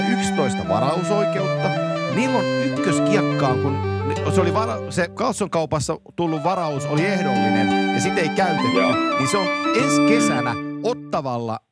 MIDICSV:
0, 0, Header, 1, 5, 480
1, 0, Start_track
1, 0, Tempo, 717703
1, 914, Time_signature, 4, 2, 24, 8
1, 1863, Tempo, 704225
1, 7600, End_track
2, 0, Start_track
2, 0, Title_t, "Erhu"
2, 0, Program_c, 0, 110
2, 0, Note_on_c, 0, 79, 86
2, 430, Note_off_c, 0, 79, 0
2, 447, Note_on_c, 0, 76, 83
2, 935, Note_on_c, 0, 74, 88
2, 945, Note_off_c, 0, 76, 0
2, 1044, Note_off_c, 0, 74, 0
2, 1067, Note_on_c, 0, 79, 78
2, 1181, Note_on_c, 0, 76, 84
2, 1191, Note_off_c, 0, 79, 0
2, 1311, Note_on_c, 0, 74, 79
2, 1321, Note_off_c, 0, 76, 0
2, 1426, Note_on_c, 0, 72, 76
2, 1436, Note_off_c, 0, 74, 0
2, 1446, Note_on_c, 0, 69, 60
2, 1456, Note_off_c, 0, 72, 0
2, 1498, Note_on_c, 0, 72, 78
2, 1508, Note_off_c, 0, 69, 0
2, 1858, Note_off_c, 0, 72, 0
2, 1862, Note_on_c, 0, 74, 78
2, 2000, Note_on_c, 0, 76, 76
2, 2010, Note_off_c, 0, 74, 0
2, 2107, Note_on_c, 0, 74, 77
2, 2117, Note_off_c, 0, 76, 0
2, 2224, Note_on_c, 0, 72, 72
2, 2234, Note_off_c, 0, 74, 0
2, 2340, Note_on_c, 0, 67, 73
2, 2350, Note_off_c, 0, 72, 0
2, 2471, Note_on_c, 0, 69, 68
2, 2481, Note_off_c, 0, 67, 0
2, 2576, Note_on_c, 0, 67, 71
2, 2587, Note_off_c, 0, 69, 0
2, 2701, Note_on_c, 0, 69, 69
2, 2711, Note_off_c, 0, 67, 0
2, 2819, Note_off_c, 0, 69, 0
2, 2828, Note_on_c, 0, 67, 69
2, 3272, Note_off_c, 0, 67, 0
2, 4236, Note_on_c, 0, 74, 56
2, 4301, Note_on_c, 0, 76, 60
2, 4311, Note_off_c, 0, 74, 0
2, 4359, Note_on_c, 0, 74, 62
2, 4369, Note_off_c, 0, 76, 0
2, 4409, Note_on_c, 0, 76, 59
2, 4420, Note_off_c, 0, 74, 0
2, 4478, Note_on_c, 0, 74, 58
2, 4488, Note_off_c, 0, 76, 0
2, 4535, Note_on_c, 0, 76, 56
2, 4545, Note_off_c, 0, 74, 0
2, 4585, Note_on_c, 0, 74, 69
2, 4595, Note_off_c, 0, 76, 0
2, 4738, Note_on_c, 0, 79, 86
2, 4748, Note_off_c, 0, 74, 0
2, 5691, Note_off_c, 0, 79, 0
2, 5700, Note_on_c, 0, 79, 83
2, 5828, Note_on_c, 0, 84, 84
2, 5838, Note_off_c, 0, 79, 0
2, 5934, Note_on_c, 0, 86, 85
2, 5945, Note_off_c, 0, 84, 0
2, 6050, Note_on_c, 0, 88, 85
2, 6061, Note_off_c, 0, 86, 0
2, 6179, Note_on_c, 0, 86, 86
2, 6190, Note_off_c, 0, 88, 0
2, 6301, Note_on_c, 0, 84, 82
2, 6311, Note_off_c, 0, 86, 0
2, 6414, Note_on_c, 0, 86, 85
2, 6425, Note_off_c, 0, 84, 0
2, 6534, Note_on_c, 0, 88, 83
2, 6544, Note_off_c, 0, 86, 0
2, 6664, Note_on_c, 0, 86, 84
2, 6674, Note_off_c, 0, 88, 0
2, 7144, Note_off_c, 0, 86, 0
2, 7600, End_track
3, 0, Start_track
3, 0, Title_t, "Xiao"
3, 0, Program_c, 1, 77
3, 0, Note_on_c, 1, 79, 76
3, 240, Note_off_c, 1, 79, 0
3, 438, Note_on_c, 1, 76, 80
3, 891, Note_off_c, 1, 76, 0
3, 920, Note_on_c, 1, 74, 72
3, 1222, Note_off_c, 1, 74, 0
3, 1245, Note_on_c, 1, 76, 52
3, 1271, Note_on_c, 1, 74, 68
3, 1281, Note_off_c, 1, 76, 0
3, 1378, Note_on_c, 1, 72, 66
3, 1388, Note_off_c, 1, 74, 0
3, 1467, Note_off_c, 1, 72, 0
3, 1471, Note_on_c, 1, 72, 73
3, 1825, Note_on_c, 1, 76, 51
3, 1835, Note_off_c, 1, 72, 0
3, 1842, Note_on_c, 1, 74, 72
3, 1852, Note_off_c, 1, 76, 0
3, 1973, Note_off_c, 1, 74, 0
3, 1978, Note_on_c, 1, 76, 68
3, 2099, Note_on_c, 1, 74, 64
3, 2110, Note_off_c, 1, 76, 0
3, 2213, Note_on_c, 1, 72, 66
3, 2224, Note_off_c, 1, 74, 0
3, 2321, Note_off_c, 1, 72, 0
3, 2325, Note_on_c, 1, 67, 65
3, 2554, Note_off_c, 1, 67, 0
3, 2577, Note_on_c, 1, 67, 61
3, 2689, Note_on_c, 1, 69, 62
3, 2699, Note_off_c, 1, 67, 0
3, 2803, Note_on_c, 1, 67, 61
3, 2813, Note_off_c, 1, 69, 0
3, 3169, Note_on_c, 1, 72, 55
3, 3179, Note_off_c, 1, 67, 0
3, 3291, Note_off_c, 1, 72, 0
3, 4573, Note_on_c, 1, 74, 61
3, 4669, Note_on_c, 1, 81, 53
3, 4679, Note_off_c, 1, 74, 0
3, 4724, Note_on_c, 1, 79, 79
3, 4734, Note_off_c, 1, 81, 0
3, 5679, Note_off_c, 1, 79, 0
3, 5683, Note_on_c, 1, 79, 76
3, 5811, Note_on_c, 1, 84, 75
3, 5821, Note_off_c, 1, 79, 0
3, 5921, Note_off_c, 1, 84, 0
3, 5925, Note_on_c, 1, 74, 66
3, 6039, Note_on_c, 1, 76, 69
3, 6049, Note_off_c, 1, 74, 0
3, 6167, Note_on_c, 1, 74, 72
3, 6177, Note_off_c, 1, 76, 0
3, 6246, Note_on_c, 1, 86, 53
3, 6256, Note_off_c, 1, 74, 0
3, 6271, Note_on_c, 1, 84, 75
3, 6281, Note_off_c, 1, 86, 0
3, 6396, Note_on_c, 1, 74, 65
3, 6406, Note_off_c, 1, 84, 0
3, 6636, Note_off_c, 1, 74, 0
3, 6640, Note_on_c, 1, 74, 66
3, 6985, Note_off_c, 1, 74, 0
3, 7011, Note_on_c, 1, 74, 54
3, 7127, Note_off_c, 1, 74, 0
3, 7600, End_track
4, 0, Start_track
4, 0, Title_t, "Guzheng"
4, 0, Program_c, 2, 107
4, 1848, Note_on_c, 2, 50, 51
4, 2799, Note_on_c, 2, 55, 57
4, 3286, Note_off_c, 2, 50, 0
4, 4238, Note_off_c, 2, 55, 0
4, 4717, Note_on_c, 2, 55, 57
4, 4977, Note_on_c, 2, 62, 43
4, 5214, Note_on_c, 2, 67, 48
4, 5449, Note_on_c, 2, 69, 42
4, 5665, Note_off_c, 2, 55, 0
4, 5673, Note_on_c, 2, 55, 56
4, 5931, Note_off_c, 2, 62, 0
4, 6171, Note_off_c, 2, 67, 0
4, 6410, Note_off_c, 2, 69, 0
4, 6636, Note_on_c, 2, 50, 60
4, 7131, Note_off_c, 2, 55, 0
4, 7600, Note_off_c, 2, 50, 0
4, 7600, End_track
5, 0, Start_track
5, 0, Title_t, "Cello"
5, 0, Program_c, 3, 42
5, 0, Note_on_c, 3, 55, 75
5, 428, Note_off_c, 3, 55, 0
5, 433, Note_on_c, 3, 52, 80
5, 910, Note_on_c, 3, 50, 72
5, 920, Note_off_c, 3, 52, 0
5, 1154, Note_on_c, 3, 52, 75
5, 1164, Note_off_c, 3, 50, 0
5, 1396, Note_on_c, 3, 48, 66
5, 1406, Note_off_c, 3, 52, 0
5, 1472, Note_off_c, 3, 48, 0
5, 1476, Note_on_c, 3, 48, 74
5, 1861, Note_on_c, 3, 50, 76
5, 1871, Note_off_c, 3, 48, 0
5, 2338, Note_on_c, 3, 43, 64
5, 2349, Note_off_c, 3, 50, 0
5, 2810, Note_off_c, 3, 43, 0
5, 2814, Note_on_c, 3, 43, 62
5, 3264, Note_off_c, 3, 43, 0
5, 4568, Note_on_c, 3, 50, 60
5, 4718, Note_on_c, 3, 55, 77
5, 4729, Note_off_c, 3, 50, 0
5, 5681, Note_off_c, 3, 55, 0
5, 5687, Note_on_c, 3, 55, 76
5, 5812, Note_on_c, 3, 60, 78
5, 5822, Note_off_c, 3, 55, 0
5, 6053, Note_on_c, 3, 64, 79
5, 6064, Note_off_c, 3, 60, 0
5, 6171, Note_off_c, 3, 64, 0
5, 6177, Note_on_c, 3, 62, 78
5, 6544, Note_on_c, 3, 64, 72
5, 6554, Note_off_c, 3, 62, 0
5, 6661, Note_on_c, 3, 62, 76
5, 6671, Note_off_c, 3, 64, 0
5, 7143, Note_off_c, 3, 62, 0
5, 7600, End_track
0, 0, End_of_file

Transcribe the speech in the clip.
11 varausoikeutta. Niillä on ykköskiekkaan, kun se, oli vara, se Carlson kaupassa tullut varaus oli ehdollinen ja sitä ei käytetty, Joo. niin se on ensi kesänä mm. ottavalla